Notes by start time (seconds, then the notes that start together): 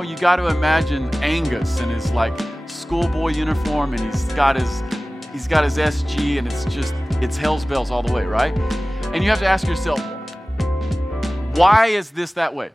Already playing: A2 C3 F#3 A3 C4 F#4 B4 E5 E6
0.17 closed hi-hat
0.37 C2
0.48 D2 D3 F#3 C4 E4 F#4 C5 C6, kick, closed hi-hat
0.71 snare
0.80 kick, closed hi-hat
0.99 C2 D3 C4 E4 F#4 D5 D6
1.12 finger snap, snare, closed hi-hat
1.42 D3 A3 C4 E4 F#4 C5 E5, closed hi-hat
1.47 E6
1.62 D2, kick
1.75 A3 F#4 C5 C6, closed hi-hat
2.05 D2 D3 C4 E4 F#4, kick, closed hi-hat
2.26 D5 D6
2.38 finger snap, snare, closed hi-hat
2.70 closed hi-hat
2.90 G1
3.00 A1 A2 C3 F#3 A3 C4 F#4 B4, kick, closed hi-hat
3.34 closed hi-hat
3.51 F#1 A2 F#3 C4 B4, kick
3.65 finger snap, snare, closed hi-hat
3.95 A2 F#3 C4 E4 B4 C5, closed hi-hat
4.14 A1, kick
4.27 F#3 E4 C5, closed hi-hat
4.58 A1 A2 F#3 C4 B4, kick, closed hi-hat
4.91 finger snap, snare, closed hi-hat
5.22 closed hi-hat
5.43 C2
5.52 D2 D3 F#3 C4 E4 F#4, kick, closed hi-hat
5.76 snare
5.86 kick, closed hi-hat
6.04 C2 D3 C4 E4 F#4
6.18 finger snap, snare, closed hi-hat
6.48 D3 A3 C4 E4 F#4 C5, closed hi-hat
6.67 D2, kick
6.81 A3 F#4 C5, closed hi-hat
7.10 D2 D3 C4 E4 F#4, kick, closed hi-hat
7.44 C2, finger snap, snare, closed hi-hat
7.75 G1, closed hi-hat
8.06 A1 A2 C3 F#3 A3 C4 F#4 A4 B4 A5, kick, closed hi-hat
8.39 closed hi-hat
8.56 F#1 A2 F#3 C4 B4 C5 C6, kick
8.70 finger snap, snare, closed hi-hat
9.00 A2 F#3 C4 E4 B4 D5 D6, closed hi-hat
9.20 A1, kick
9.31 F#3 E4 C5, closed hi-hat
9.63 A1 A2 F#3 C4 B4 C5 C6, kick, closed hi-hat
9.96 E5 E6, finger snap, snare, closed hi-hat
10.28 closed hi-hat
10.48 C2
10.58 D2 D3 F#3 C4 E4 F#4 C5 C6, kick, closed hi-hat
10.81 snare
10.91 kick, closed hi-hat
11.10 C2 D3 C4 E4 F#4 D5 D6
11.23 finger snap, snare, closed hi-hat
11.53 D3 A3 C4 E4 F#4 C5 E5, closed hi-hat
11.57 E6
11.72 D2, kick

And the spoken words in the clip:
You got to imagine Angus in his like schoolboy uniform and he's got his he's got his SG and it's just it's hell's bells all the way, right? And you have to ask yourself, why is this that way?